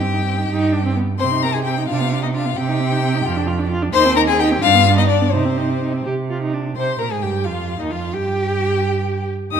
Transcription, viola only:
0.02 C4
0.14 D#4
0.25 C4
0.37 D#4
0.49 D#4
0.72 D4
0.85 C4
0.97 B3
1.19 C4
1.32 D#4
1.43 C4
1.55 D#4
1.66 C4
1.78 D#4
1.90 D4
2.00 B3
2.12 D4
2.24 B3
2.35 D4
2.46 B3
2.57 C4
2.68 D#4
2.80 C4
2.92 D#4
3.04 C4
3.15 D#4
3.26 F4
3.37 D4
3.48 F4
3.59 D4
3.71 F4
3.82 D4
3.94 D#4
4.05 C4
4.17 D#4
4.28 C4
4.40 D#4
4.51 C4
4.62 D4
4.75 B3
4.86 D4
4.98 B3
5.10 D4
5.21 B3
5.34 D#4
5.45 C4
5.58 D#4
5.70 C4
5.81 D#4
5.93 C4
6.05 G4
6.30 F4
6.42 D#4
6.53 D4
6.77 C5
7.00 A#4
7.11 G#4
7.22 G4
7.45 F4
7.79 D#4
7.91 F4
8.14 G4
9.52 D#4

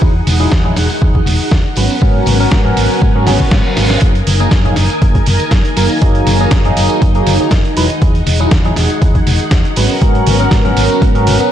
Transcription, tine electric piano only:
0.02 F#3 D#4 E4 G#4
0.40 F#3 D#4 E4 G#4
0.65 F#3 D#4 E4 G#4
1.01 F#3 D#4 E4 G#4
1.77 F#3 B3 C#4 B4
2.02 F#3 B3 C#4 A#4
2.40 F#3 B3 C#4 A#4
2.64 F#3 B3 C#4 A#4
3.15 F#3 B3 C#4 A#4
3.27 F#3 B3 C#4 G#4
3.40 F#3 B3 C#4 C#5
3.65 F#3 B3 C#4 A#4
4.01 F#3 A#3 D#4 G#4
4.40 F#3 A#3 D#4 G#4
4.65 F#3 A#3 D#4 G#4
5.01 F#3 A#3 D#4 G#4
5.77 F#3 A#3 D#4 A#4
6.02 F#3 A#3 D#4 G#4
6.40 F#3 A#3 D#4 G#4
6.65 F#3 A#3 D#4 G#4
7.15 F#3 A#3 D#4 G#4
7.40 F#3 A#3 D#4 G#4
7.77 F#3 D#4 E4 B4
8.02 F#3 D#4 E4 G#4
8.40 F#3 D#4 E4 G#4
8.65 F#3 D#4 E4 G#4
9.01 F#3 D#4 E4 G#4
9.76 F#3 B3 C#4 B4
10.01 F#3 B3 C#4 A#4
10.40 F#3 B3 C#4 A#4
10.64 F#3 B3 C#4 A#4
11.15 F#3 B3 C#4 A#4
11.40 F#3 B3 C#4 A#4

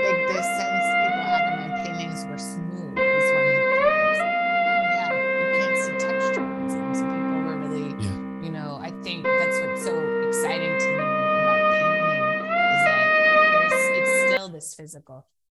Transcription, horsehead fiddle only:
Already playing: C5
0.37 F5
1.09 F#5
1.28 F5
1.49 F#5
1.69 F5
2.97 C5
3.72 D#5
4.19 F5
5.11 C5
5.97 C5
6.39 C4
9.25 C5
9.85 A#4
10.47 C5
10.99 D#5
12.41 F5
12.85 D#5
13.72 C5

